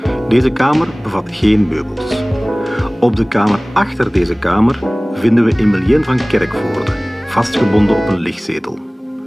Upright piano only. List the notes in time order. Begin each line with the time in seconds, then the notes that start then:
0.03 A3 C#4 D#4
0.07 F#4 B4
1.97 F#4 B4
2.11 A4 D#5
2.31 G#4 C#5
2.42 A3 C#4 E4
2.46 G#4 B4
4.82 G3 C#4 D#4 F#4 B4
6.53 A3 C#4 D#4 F#4 B4
7.54 A3 C#4 E4 G#4 B4
7.88 A3 C#4 E4 B4 G#5